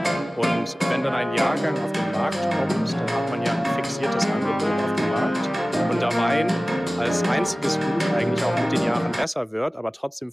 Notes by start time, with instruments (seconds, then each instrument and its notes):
0.04 upright bass D2, trombone F4, grand piano G#4 C5 D5, low bongo, high conga, high timbale, claves, maracas
0.42 upright bass D2, trombone F4, grand piano G#4 C5 D5, low bongo, high conga, high timbale, claves, maracas
0.80 upright bass C#2, trombone F4, grand piano G#4 B4 C#5, low bongo, high conga, high timbale, claves, maracas
1.01 trombone section F3 G#3
1.37 upright bass C#2, trombone section C#3 F3, trombone F4, grand piano G#4 B4 C#5, low bongo, high conga, high timbale, claves, maracas
1.57 grand piano D#3 D#4 D#5, trombone section D#3 G3, high bongo, high conga, maracas
1.76 high conga, high timbale, maracas
1.94 trombone section D#3 G3, grand piano G3 G4 G5, high bongo, high conga, high timbale, low timbale, claves, maracas
2.13 upright bass G2, grand piano D#3 D#4 D#5, high bongo, high conga, maracas
2.32 trombone section C3 F3, high bongo, high conga, high timbale, maracas
2.51 trombone section C3 D#3, grand piano A#3 A#4 A#5, high bongo, high conga, high timbale, claves, maracas
2.70 upright bass A#1, grand piano G3 G4 G5, high bongo, low bongo, high conga, low timbale, maracas
2.89 trombone section A#2 D3, grand piano C#3 C#4 C#5, high bongo, high conga, maracas
3.08 trombone section A#2 C#3, high bongo, high conga, high timbale, claves, maracas
3.27 grand piano F3 F4 F5, high conga, maracas
3.46 trombone section A#2 C#3, high bongo, high conga, high timbale, low timbale, maracas
3.65 upright bass D#2, grand piano C#4 C#5 C#6, high bongo, high conga, low conga, high timbale, claves, maracas
3.84 high bongo, high conga, low conga, maracas
4.03 grand piano G3 G4 G5, trombone section G3 A#3, high bongo, high conga, high timbale, maracas
4.21 upright bass G#1, trombone section D#3 G#3, high bongo, low bongo, high conga, high timbale, low timbale, claves, maracas
4.41 trombone section D#3 G3, grand piano C4 C5 C6, high bongo, maracas
4.60 grand piano C3 C4 C5, trombone section F3 G#3, high bongo, high conga, maracas
4.78 high conga, high timbale, maracas
4.97 grand piano D#3 D#4 D#5, trombone section F3 G#3, high bongo, high conga, high timbale, low timbale, claves, maracas
5.16 upright bass C2, grand piano C3 C4 C5, high bongo, high conga, maracas
5.35 trombone section D#3 G3, high bongo, high conga, high timbale, maracas
5.54 trombone section D3 F3, grand piano F3 F4 F5, high bongo, high conga, high timbale, claves, maracas
5.73 upright bass A#1, trombone section C3 F3, grand piano D#3 D#4 D#5, high bongo, low bongo, high conga, low timbale, maracas
5.92 grand piano A#2 A#3 A#4, trombone section D3 F3, high bongo, high conga, maracas
6.11 trombone section F3 A#3, high bongo, high conga, high timbale, claves, maracas
6.30 grand piano D3 D4 D5, high conga, maracas
6.49 trombone section D3 F3, high bongo, high conga, high timbale, low timbale, maracas
6.67 upright bass F2, grand piano A#3 A#4 A#5, high bongo, high conga, low conga, high timbale, claves, maracas
6.87 high bongo, high conga, maracas
7.05 grand piano D3 D4 D5, trombone section F3 G#3, low bongo, high conga, high timbale, maracas
7.24 upright bass D#2, trombone section D3 G3, low bongo, high conga, high timbale, low timbale, claves, maracas
7.43 grand piano A#3 A#4 A#5, low bongo, maracas
7.62 grand piano A#2 A#3 A#4, trombone section D#3 G3, high bongo, high conga, maracas
7.81 high conga, high timbale, maracas
8.00 grand piano D3 D4 D5, trombone section D#3 G3, high bongo, high conga, high timbale, low timbale, claves, maracas
8.19 upright bass A#1, grand piano A#2 A#3 A#4, high bongo, high conga, maracas
8.38 trombone section D3 F3, high bongo, high conga, high timbale, maracas
8.57 trombone section C3 D#3, grand piano D#3 D#4 D#5, high bongo, high conga, high timbale, claves, maracas
8.75 upright bass G1, grand piano D3 D4 D5, high bongo, low bongo, high conga, low timbale, maracas
8.95 grand piano A#2 A#3 A#4, trombone section A#2 D3, high bongo, high conga, maracas
9.13 trombone section G2 A#2, high bongo, high conga, high timbale, claves, maracas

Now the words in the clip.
Und wenn dann ein Jahrgang auf den Markt kommt, dann hat man ja ein fixiertes Angebot auf dem Markt. Und da Wein als einziges Gut eigentlich auch mit den Jahren besser wird, aber trotzdem